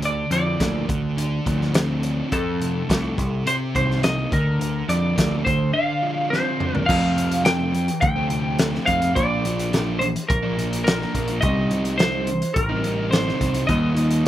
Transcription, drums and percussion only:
0.02 closed hi-hat
0.31 closed hi-hat
0.60 kick, snare, closed hi-hat
0.89 kick, closed hi-hat
1.18 closed hi-hat
1.46 kick, closed hi-hat
1.62 snare
1.74 snare, closed hi-hat
2.03 closed hi-hat
2.32 kick, closed hi-hat
2.62 closed hi-hat
2.90 kick, snare, closed hi-hat
3.18 kick, closed hi-hat
3.47 closed hi-hat
3.75 kick, closed hi-hat
3.91 snare
4.03 snare, closed hi-hat
4.32 kick, closed hi-hat
4.61 closed hi-hat
4.89 closed hi-hat
5.18 kick, snare, closed hi-hat
5.46 kick, closed hi-hat
6.33 snare
6.60 mid tom
6.75 floor tom
6.89 kick, crash
7.18 closed hi-hat
7.32 closed hi-hat
7.45 snare, closed hi-hat
7.75 closed hi-hat
7.88 closed hi-hat
8.02 kick, closed hi-hat
8.30 closed hi-hat
8.59 snare, closed hi-hat
8.75 snare
8.87 kick, closed hi-hat
9.02 closed hi-hat
9.16 kick, closed hi-hat
9.45 closed hi-hat
9.59 closed hi-hat
9.73 snare, closed hi-hat
10.01 closed hi-hat
10.16 closed hi-hat
10.30 kick, closed hi-hat
10.59 closed hi-hat
10.73 closed hi-hat
10.87 snare, closed hi-hat
11.02 snare
11.15 kick, closed hi-hat
11.28 closed hi-hat
11.42 kick, closed hi-hat
11.71 closed hi-hat
11.85 closed hi-hat
11.99 snare, closed hi-hat
12.27 closed hi-hat
12.42 closed hi-hat
12.56 kick, closed hi-hat
12.84 closed hi-hat
13.13 snare, closed hi-hat
13.28 snare
13.41 kick, closed hi-hat
13.54 closed hi-hat
13.69 kick, closed hi-hat
13.97 closed hi-hat
14.11 closed hi-hat

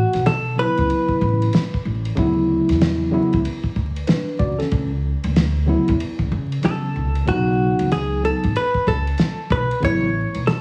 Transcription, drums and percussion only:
0.13 snare, ride
0.26 snare, hi-hat pedal, ride
0.77 kick, ride
0.90 ride
1.09 kick
1.21 kick
1.42 ride
1.53 snare, hi-hat pedal, ride
1.74 kick
2.05 ride
2.17 kick, ride
2.69 snare, ride
2.81 snare, hi-hat pedal, ride
3.33 kick, ride
3.45 ride
3.64 kick
3.76 kick
3.96 ride
4.07 snare, hi-hat pedal, ride
4.39 kick
4.60 snare, ride
4.71 kick, ride
5.24 ride
5.36 snare, hi-hat pedal, ride
5.88 kick, ride
6.00 ride
6.19 kick
6.32 kick
6.52 ride
6.63 snare, hi-hat pedal, ride
7.15 ride
7.27 kick, ride
7.79 ride
7.92 snare, hi-hat pedal, ride
8.43 kick, ride
8.56 ride
8.74 kick
8.87 kick
9.07 ride
9.18 snare, hi-hat pedal, ride
9.50 kick
9.71 ride
9.83 kick, ride
10.34 ride
10.47 snare, hi-hat pedal, ride

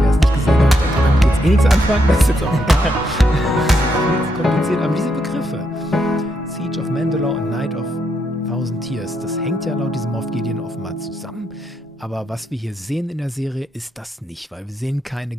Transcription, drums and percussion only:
0.23 kick
0.72 kick, clap
1.22 kick
1.71 kick, clap
2.21 kick
2.71 kick, clap
3.21 kick
3.70 kick, clap

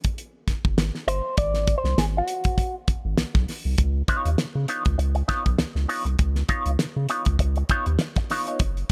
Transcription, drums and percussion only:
0.04 kick, closed hi-hat
0.18 closed hi-hat
0.48 kick, snare, closed hi-hat
0.65 kick
0.78 snare, closed hi-hat
0.95 snare
1.08 closed hi-hat
1.37 kick, closed hi-hat
1.54 snare, closed hi-hat
1.67 kick, closed hi-hat
1.85 snare
1.98 snare, closed hi-hat
2.28 closed hi-hat
2.44 kick, closed hi-hat
2.58 kick, closed hi-hat
2.88 kick, closed hi-hat
3.18 snare, closed hi-hat
3.34 kick, snare
3.48 snare, open hi-hat
3.78 kick, closed hi-hat
4.08 kick, closed hi-hat
4.25 closed hi-hat
4.38 snare, closed hi-hat
4.68 closed hi-hat
4.85 kick, closed hi-hat
4.99 closed hi-hat
5.15 closed hi-hat
5.29 kick, snare, closed hi-hat
5.46 kick, closed hi-hat
5.59 snare, closed hi-hat
5.76 snare
5.89 open hi-hat
6.06 closed hi-hat
6.19 kick, closed hi-hat
6.36 snare, closed hi-hat
6.49 kick, closed hi-hat
6.66 closed hi-hat
6.79 snare, closed hi-hat
7.09 closed hi-hat
7.25 kick, closed hi-hat
7.39 kick, closed hi-hat
7.56 closed hi-hat
7.69 kick, closed hi-hat
7.86 closed hi-hat
7.99 snare, closed hi-hat
8.16 kick, snare, closed hi-hat
8.30 snare, open hi-hat
8.47 closed hi-hat
8.59 kick, closed hi-hat
8.77 closed hi-hat

